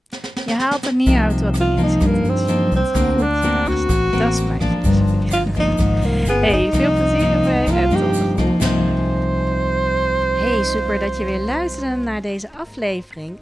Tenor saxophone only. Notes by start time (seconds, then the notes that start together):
1.60 F4
1.84 D#4
2.06 A#3
2.29 C4
2.76 C4
3.22 D4
3.68 F#4
5.33 F4
5.59 D#4
6.06 A#3
6.29 B3
6.53 D#4
7.71 F4
7.95 G4
8.64 C5